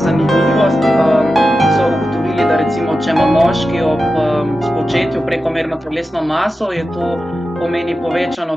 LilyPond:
\new Staff \with { instrumentName = "Grand piano" } { \time 6/8 \key f \minor \tempo 4. = 73 << { r8 <e' c''>4 <g' e''>4 <c'' aes''>8 | <bes' g''>4. <aes' f''>4. | <des'' aes''>4. <bes' g''>4 <aes' f''>8 | <g' e''>4. r4. |
r8 bes'4 c''4 f''8 | } \\ { <g,, g,>16 g16 bes16 c'16 e'16 c'16 bes16 g16 bes16 e'16 c'16 bes16 | <aes,, aes,>16 aes16 c'16 aes16 f'16 c'16 aes16 c'16 aes16 f'16 c'16 aes16 | bes,,16 f,16 bes16 des'16 f'16 bes'16 bes,,16 bes,16 g16 des'16 g'16 des'16 | <c, g c'>2. |
f,16 aes'16 c'16 aes'16 f16 aes'16 f16 aes'16 f'16 c'16 des'16 c'16 | } >> }